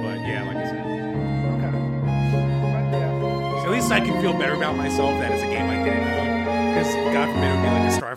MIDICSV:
0, 0, Header, 1, 4, 480
1, 0, Start_track
1, 0, Tempo, 591716
1, 203, Time_signature, 6, 3, 24, 8
1, 6494, End_track
2, 0, Start_track
2, 0, Title_t, "Violin"
2, 0, Program_c, 0, 40
2, 0, Note_on_c, 0, 82, 96
2, 195, Note_on_c, 0, 81, 88
2, 207, Note_off_c, 0, 82, 0
2, 440, Note_off_c, 0, 81, 0
2, 445, Note_on_c, 0, 79, 87
2, 680, Note_off_c, 0, 79, 0
2, 684, Note_on_c, 0, 81, 92
2, 803, Note_off_c, 0, 81, 0
2, 813, Note_on_c, 0, 79, 80
2, 924, Note_off_c, 0, 79, 0
2, 928, Note_on_c, 0, 77, 94
2, 1395, Note_off_c, 0, 77, 0
2, 1400, Note_on_c, 0, 77, 91
2, 1465, Note_off_c, 0, 77, 0
2, 1653, Note_on_c, 0, 80, 105
2, 2004, Note_off_c, 0, 80, 0
2, 2012, Note_on_c, 0, 82, 92
2, 2124, Note_off_c, 0, 82, 0
2, 2129, Note_on_c, 0, 80, 100
2, 2194, Note_off_c, 0, 80, 0
2, 2370, Note_on_c, 0, 82, 103
2, 2435, Note_off_c, 0, 82, 0
2, 2602, Note_on_c, 0, 84, 112
2, 2845, Note_on_c, 0, 85, 108
2, 2857, Note_off_c, 0, 84, 0
2, 3083, Note_off_c, 0, 85, 0
2, 3093, Note_on_c, 0, 84, 116
2, 3326, Note_on_c, 0, 82, 118
2, 3338, Note_off_c, 0, 84, 0
2, 3563, Note_off_c, 0, 82, 0
2, 3568, Note_on_c, 0, 84, 118
2, 3696, Note_on_c, 0, 82, 106
2, 3708, Note_off_c, 0, 84, 0
2, 3808, Note_on_c, 0, 80, 125
2, 3820, Note_off_c, 0, 82, 0
2, 4284, Note_off_c, 0, 80, 0
2, 4288, Note_on_c, 0, 80, 119
2, 4518, Note_off_c, 0, 80, 0
2, 4522, Note_on_c, 0, 77, 127
2, 4872, Note_off_c, 0, 77, 0
2, 4880, Note_on_c, 0, 78, 117
2, 5009, Note_on_c, 0, 77, 118
2, 5022, Note_off_c, 0, 78, 0
2, 5234, Note_off_c, 0, 77, 0
2, 5239, Note_on_c, 0, 80, 127
2, 5485, Note_on_c, 0, 82, 127
2, 5497, Note_off_c, 0, 80, 0
2, 5718, Note_on_c, 0, 83, 127
2, 5731, Note_off_c, 0, 82, 0
2, 5949, Note_off_c, 0, 83, 0
2, 5954, Note_on_c, 0, 82, 127
2, 6193, Note_off_c, 0, 82, 0
2, 6199, Note_on_c, 0, 80, 125
2, 6433, Note_on_c, 0, 82, 127
2, 6445, Note_off_c, 0, 80, 0
2, 6494, Note_off_c, 0, 82, 0
2, 6494, End_track
3, 0, Start_track
3, 0, Title_t, "Cello"
3, 0, Program_c, 1, 42
3, 0, Note_on_c, 1, 63, 78
3, 928, Note_on_c, 1, 61, 61
3, 940, Note_off_c, 1, 63, 0
3, 1648, Note_off_c, 1, 61, 0
3, 1654, Note_on_c, 1, 65, 85
3, 3772, Note_off_c, 1, 65, 0
3, 3800, Note_on_c, 1, 68, 99
3, 4518, Note_on_c, 1, 70, 106
3, 4530, Note_off_c, 1, 68, 0
3, 5231, Note_off_c, 1, 70, 0
3, 5236, Note_on_c, 1, 68, 105
3, 5944, Note_off_c, 1, 68, 0
3, 5966, Note_on_c, 1, 66, 110
3, 6494, Note_off_c, 1, 66, 0
3, 6494, End_track
4, 0, Start_track
4, 0, Title_t, "Grand piano"
4, 0, Program_c, 2, 0
4, 0, Control_c, 2, 64, 127
4, 0, Note_on_c, 2, 34, 55
4, 0, Note_on_c, 2, 58, 48
4, 0, Note_on_c, 2, 61, 45
4, 0, Note_on_c, 2, 70, 50
4, 180, Note_off_c, 2, 61, 0
4, 181, Note_off_c, 2, 58, 0
4, 184, Note_off_c, 2, 70, 0
4, 196, Note_on_c, 2, 36, 61
4, 219, Control_c, 2, 64, 0
4, 222, Note_off_c, 2, 34, 0
4, 345, Control_c, 2, 64, 127
4, 433, Note_off_c, 2, 36, 0
4, 442, Note_on_c, 2, 57, 52
4, 444, Note_on_c, 2, 63, 52
4, 447, Note_on_c, 2, 75, 58
4, 660, Note_off_c, 2, 57, 0
4, 660, Note_off_c, 2, 63, 0
4, 662, Note_off_c, 2, 75, 0
4, 683, Note_on_c, 2, 57, 43
4, 687, Note_on_c, 2, 63, 42
4, 688, Note_on_c, 2, 75, 44
4, 900, Note_off_c, 2, 57, 0
4, 903, Note_off_c, 2, 63, 0
4, 903, Note_off_c, 2, 75, 0
4, 922, Note_on_c, 2, 37, 68
4, 941, Control_c, 2, 64, 0
4, 1096, Control_c, 2, 64, 127
4, 1157, Note_off_c, 2, 37, 0
4, 1160, Note_on_c, 2, 65, 50
4, 1161, Note_on_c, 2, 58, 51
4, 1167, Note_on_c, 2, 73, 61
4, 1378, Note_off_c, 2, 65, 0
4, 1379, Note_off_c, 2, 58, 0
4, 1382, Note_off_c, 2, 73, 0
4, 1402, Note_on_c, 2, 58, 50
4, 1405, Note_on_c, 2, 65, 49
4, 1405, Note_on_c, 2, 73, 54
4, 1621, Note_off_c, 2, 58, 0
4, 1622, Note_off_c, 2, 65, 0
4, 1622, Note_off_c, 2, 73, 0
4, 1638, Note_on_c, 2, 37, 71
4, 1661, Control_c, 2, 64, 0
4, 1790, Control_c, 2, 64, 127
4, 1876, Note_off_c, 2, 37, 0
4, 1886, Note_on_c, 2, 56, 57
4, 1891, Note_on_c, 2, 65, 55
4, 1894, Note_on_c, 2, 73, 64
4, 2103, Note_off_c, 2, 56, 0
4, 2105, Note_off_c, 2, 65, 0
4, 2107, Note_off_c, 2, 73, 0
4, 2131, Note_on_c, 2, 56, 52
4, 2135, Note_on_c, 2, 65, 51
4, 2137, Note_on_c, 2, 73, 51
4, 2345, Note_off_c, 2, 56, 0
4, 2347, Note_off_c, 2, 65, 0
4, 2348, Note_off_c, 2, 73, 0
4, 2369, Note_on_c, 2, 56, 56
4, 2371, Note_on_c, 2, 65, 53
4, 2373, Note_on_c, 2, 73, 63
4, 2583, Note_off_c, 2, 56, 0
4, 2584, Note_off_c, 2, 65, 0
4, 2585, Note_off_c, 2, 73, 0
4, 2609, Note_on_c, 2, 56, 55
4, 2611, Note_on_c, 2, 65, 56
4, 2617, Note_on_c, 2, 73, 65
4, 2822, Note_off_c, 2, 56, 0
4, 2824, Note_off_c, 2, 65, 0
4, 2827, Note_off_c, 2, 73, 0
4, 2849, Note_on_c, 2, 56, 62
4, 2849, Note_on_c, 2, 65, 61
4, 2854, Note_on_c, 2, 73, 61
4, 3062, Note_off_c, 2, 56, 0
4, 3062, Note_off_c, 2, 65, 0
4, 3065, Note_off_c, 2, 73, 0
4, 3083, Note_on_c, 2, 39, 84
4, 3097, Control_c, 2, 64, 0
4, 3223, Control_c, 2, 64, 127
4, 3315, Note_off_c, 2, 39, 0
4, 3322, Note_on_c, 2, 54, 67
4, 3323, Note_on_c, 2, 63, 65
4, 3325, Note_on_c, 2, 72, 66
4, 3537, Note_off_c, 2, 54, 0
4, 3538, Note_off_c, 2, 63, 0
4, 3539, Note_off_c, 2, 72, 0
4, 3562, Note_on_c, 2, 54, 57
4, 3565, Note_on_c, 2, 63, 59
4, 3568, Note_on_c, 2, 72, 67
4, 3778, Note_off_c, 2, 54, 0
4, 3779, Note_off_c, 2, 63, 0
4, 3781, Note_off_c, 2, 72, 0
4, 3804, Note_on_c, 2, 41, 86
4, 3817, Control_c, 2, 64, 0
4, 3961, Control_c, 2, 64, 127
4, 4036, Note_off_c, 2, 41, 0
4, 4039, Note_on_c, 2, 56, 67
4, 4042, Note_on_c, 2, 68, 69
4, 4045, Note_on_c, 2, 73, 72
4, 4255, Note_off_c, 2, 56, 0
4, 4257, Note_off_c, 2, 68, 0
4, 4258, Note_off_c, 2, 73, 0
4, 4288, Note_on_c, 2, 56, 67
4, 4288, Note_on_c, 2, 68, 67
4, 4290, Note_on_c, 2, 73, 71
4, 4499, Note_off_c, 2, 56, 0
4, 4499, Note_off_c, 2, 68, 0
4, 4500, Note_off_c, 2, 73, 0
4, 4515, Note_on_c, 2, 41, 91
4, 4535, Control_c, 2, 64, 0
4, 4665, Control_c, 2, 64, 127
4, 4749, Note_off_c, 2, 41, 0
4, 4754, Note_on_c, 2, 58, 71
4, 4755, Note_on_c, 2, 68, 69
4, 4764, Note_on_c, 2, 74, 81
4, 4972, Note_off_c, 2, 58, 0
4, 4972, Note_off_c, 2, 68, 0
4, 4977, Note_off_c, 2, 74, 0
4, 4993, Note_on_c, 2, 58, 64
4, 4995, Note_on_c, 2, 68, 63
4, 5000, Note_on_c, 2, 74, 74
4, 5212, Note_off_c, 2, 58, 0
4, 5214, Note_off_c, 2, 68, 0
4, 5216, Note_off_c, 2, 74, 0
4, 5235, Note_on_c, 2, 58, 73
4, 5238, Note_on_c, 2, 68, 76
4, 5243, Note_on_c, 2, 74, 82
4, 5454, Note_off_c, 2, 58, 0
4, 5455, Note_off_c, 2, 68, 0
4, 5458, Note_off_c, 2, 74, 0
4, 5479, Note_on_c, 2, 58, 73
4, 5480, Note_on_c, 2, 68, 74
4, 5483, Note_on_c, 2, 74, 83
4, 5696, Note_off_c, 2, 58, 0
4, 5696, Note_off_c, 2, 68, 0
4, 5698, Note_off_c, 2, 74, 0
4, 5719, Note_on_c, 2, 58, 75
4, 5722, Note_on_c, 2, 68, 70
4, 5724, Note_on_c, 2, 74, 81
4, 5936, Note_off_c, 2, 58, 0
4, 5937, Note_off_c, 2, 68, 0
4, 5939, Note_off_c, 2, 74, 0
4, 5959, Note_on_c, 2, 42, 101
4, 5974, Control_c, 2, 64, 0
4, 6122, Control_c, 2, 64, 127
4, 6186, Note_on_c, 2, 58, 80
4, 6190, Note_on_c, 2, 66, 74
4, 6193, Note_off_c, 2, 42, 0
4, 6196, Note_on_c, 2, 75, 87
4, 6409, Note_off_c, 2, 58, 0
4, 6411, Note_off_c, 2, 66, 0
4, 6414, Note_off_c, 2, 75, 0
4, 6433, Note_on_c, 2, 58, 70
4, 6435, Note_on_c, 2, 66, 70
4, 6439, Note_on_c, 2, 75, 68
4, 6494, Note_off_c, 2, 58, 0
4, 6494, Note_off_c, 2, 66, 0
4, 6494, Note_off_c, 2, 75, 0
4, 6494, End_track
0, 0, End_of_file